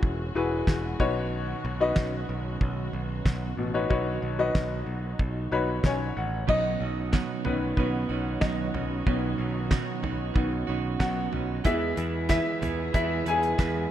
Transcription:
Already playing: E3 G#3 C#4 E4 F#4 G#4 B4
0.03 E1, kick
0.35 E1 E4 F#4 G#4 B4
0.67 E1, kick, snare, clap
0.99 B1 B2 D#3 B3 C#4 D#4 F#4 B4 C#5, kick
1.65 B1
1.80 D#4 F#4 B4 D#5
1.96 B1, kick, snare, clap
2.29 B1
2.61 B1, kick
2.93 B1
3.25 B1, kick, snare, clap
3.57 A1 B2 D#4
3.74 D#4 F#4 B4 C#5
3.90 B1 D#4 F#4 B4 C#5, kick
4.22 B1
4.39 D#4 F#4 B4 D#5
4.55 B1, kick, snare, clap
4.86 B1
5.19 B1, kick
5.52 B1 D#4 F#4 B4 C#5 B5
5.83 B1 C#4 C#5 G#5, kick, snare, clap
6.17 A1 F#5
6.47 B1 B2 D#3 F#3 B3 C#4 D#4 F#4 D#5, kick, crash
6.80 B1 B3 C#4 D#4 F#4
7.12 B2 F#3 B3 C#4 D#4 F#4, kick, snare, clap
7.45 B1 D#3 B3 C#4 D#4 F#4 B4, floor tom
7.77 B1 B3 C#4 D#4 F#4 B4, kick
8.09 B1 B3 C#4 D#4 F#4
8.41 B1 B2 F#3 B3 C#4 D#4 F#4 D#5, kick, snare, clap
8.74 B1 B3 C#4 D#4 F#4, floor tom
9.06 B1 B2 D#3 F#3 B3 C#4 D#4 F#4, kick
9.38 B1 B3 C#4 D#4 F#4
9.71 B2 F#3 B3 C#4 D#4 F#4, kick, snare, clap
10.02 B1 B3 C#4 D#4 F#4, floor tom
10.34 B1 D#3 B3 C#4 D#4 F#4, kick
10.67 B1 B3 C#4 D#4 F#4
10.99 B1 B2 F#3 B3 C#4 D#4 F#4 F#5, kick, snare, clap
11.32 B1 B3 C#4 D#4 F#4, floor tom
11.64 E2 E3 G#3 B3 E4 G#4 B4 E5, kick, closed hi-hat
11.96 E2 E4 G#4 B4, closed hi-hat
12.29 E3 E4 G#4 B4 E5, kick, snare, clap, closed hi-hat
12.61 E2 E4 G#4 B4, closed hi-hat, floor tom
12.93 E2 E3 E4 G#4 B4 E5, kick, closed hi-hat
13.26 E2 E4 G#4 B4 G#5, closed hi-hat
13.30 G#4
13.43 closed hi-hat
13.58 E2 E3 E4 G#4 B4, kick, snare, clap, closed hi-hat

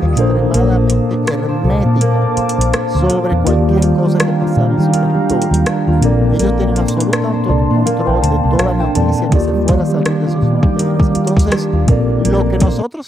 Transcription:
Already playing: D#3 G3 A#3 D4 F4 G4 F5 G5 D#6
0.02 D#2 F4
0.15 A#1 A#2 A#3 D4 C5 F5 A5 D6, closed hi-hat
0.19 A4 C5
0.39 D4
0.54 A#1 A#3, closed hi-hat
0.76 D4
0.90 C5, closed hi-hat
1.12 D4
1.27 A4, cross-stick, closed hi-hat
1.49 C5
1.64 C2 A4
1.85 A#2 D4
2.01 A#3, closed hi-hat
2.22 D4
2.37 C5, muted fingered electric bass stroke, closed hi-hat
2.49 closed hi-hat
2.58 A#1 D4, closed hi-hat
2.73 A4, cross-stick, closed hi-hat
2.95 D2 C5
3.10 A4, closed hi-hat
3.31 E2 D4
3.44 D#2 D#3 A#3 D4 F4 F5 G5 A#5, closed hi-hat
3.48 G4 D5
3.68 G3
3.82 F4, closed hi-hat
4.05 G3
4.20 D4, cross-stick, closed hi-hat
4.41 F4
4.56 A#2 D4
4.78 D#3 G3
4.93 D#3, closed hi-hat
5.14 G3
5.30 F4, muted fingered electric bass stroke, closed hi-hat
5.42 closed hi-hat
5.51 D#2 G3, closed hi-hat
5.66 D4, cross-stick, closed hi-hat
5.87 D#2 F4
6.00 A#1 A#2 A#3 C4 A5 C6, closed hi-hat
6.04 A4 D5
6.24 D4
6.39 A#1 A#3, closed hi-hat
6.61 D4
6.76 C5, closed hi-hat
6.88 closed hi-hat
6.97 D4, closed hi-hat
7.12 A4, cross-stick, closed hi-hat
7.33 C5
7.49 C2 A4 D5
7.70 A#2 D4
7.86 A#3 F5, closed hi-hat
8.07 A#1 D4 G5
8.22 D2 C5 A5, closed hi-hat
8.43 C2 D4
8.59 A#1 A4 F5, cross-stick, closed hi-hat
8.80 C5 G5
8.94 E2 A#2 A#3 C4 A4 D5 A5, closed hi-hat
9.16 D4
9.29 D#2 D#3 A#3 F4 G4 D5 F5 D6, kick, closed hi-hat
9.34 G4 D5
9.53 G3
9.68 F4, kick, closed hi-hat
9.90 G3
10.05 D4, cross-stick, closed hi-hat
10.27 F4
10.42 A#2 D4
10.63 D#3 G3, kick
10.78 D#3, closed hi-hat
11.00 G3, kick
11.15 F4, muted fingered electric bass stroke, closed hi-hat
11.27 closed hi-hat
11.36 D#2 G3, kick, closed hi-hat
11.52 D4, cross-stick, closed hi-hat
11.73 D#2 F4
11.85 A#1 A#2 A#3 C4 D5 A5 C6, kick, closed hi-hat
11.90 A4 D5
12.09 D4
12.25 A#1 A#3, closed hi-hat
12.46 D4
12.60 C5, kick, closed hi-hat

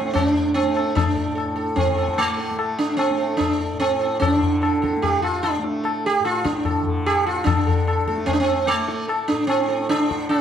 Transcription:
Already playing: A2 D3 C4
0.00 A3
0.05 tabla te
0.14 C#4, tabla na, tabla ge
0.30 D4
0.35 tabla te
0.54 C4, tabla na
0.62 A3
0.75 A4, tabla na
0.95 D4, tabla na, tabla ge
1.15 A4, tabla ge
1.25 A2
1.35 A4, tabla na
1.56 A4, tabla te
1.76 C4, tabla tin, tabla ge
1.88 D3
1.96 A4, tabla na
2.09 tabla ke
2.18 A3, tabla na
2.37 A4, tabla te
2.51 A3
2.58 A4, tabla na
2.79 D4, tabla te
2.97 C4, tabla na
3.10 A3
3.17 A4, tabla te
3.37 D4, tabla na, tabla ge
3.58 A4, tabla te
3.73 A2
3.80 C4, tabla na
3.99 A4, tabla na
4.20 D4, tabla na, tabla ge
4.34 D3
4.43 tabla ge
4.62 A4, tabla na
4.82 A4, tabla ke
4.93 A3, tabla te
5.02 G4, tabla tin, tabla ge
5.22 F4, tabla na
5.43 D4, tabla na
5.59 A3
5.64 tabla te
5.84 A4, tabla na
6.05 G4, tabla te
6.20 A2
6.25 F4, tabla na
6.44 D4, tabla ke
6.55 tabla te
6.65 A4, tabla na, tabla ge
6.81 D3
6.87 tabla ge
7.06 G4, tabla na
7.26 F4, tabla na
7.44 D3 D4 A4, tabla na, tabla ge
7.67 A4, tabla ge
7.87 A4, tabla na
8.07 A3 A4, tabla ke
8.18 tabla te
8.26 C4, tabla tin, tabla ge
8.33 D4
8.40 C4
8.48 tabla na
8.67 A3, tabla na
8.88 A4, tabla te
9.08 A4, tabla na
9.28 A2 D4, tabla te
9.47 C4, tabla na
9.68 A4, tabla te
9.89 D3 D4, tabla na
10.09 A4, tabla ke
10.29 C#4, tabla na

